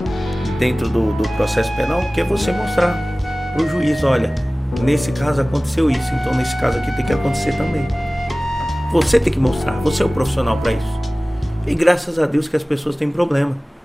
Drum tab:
CC |x-----|------|------|------|
HH |-xxxxx|xxxxxx|xxxxxx|xxxxxx|
SD |---r--|---r--|---r--|---r--|
BD |o----o|o-o--o|o----o|o-o--o|

CC |------|
HH |xxxxxx|
SD |---r--|
BD |o----o|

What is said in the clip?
dentro do, do processo penal, que é você mostrar para o juiz: olha, nesse caso aconteceu isso, então nesse caso aqui tem que acontecer também. Você tem que mostrar, você é o profissional para isso. E graças a Deus que as pessoas têm problema.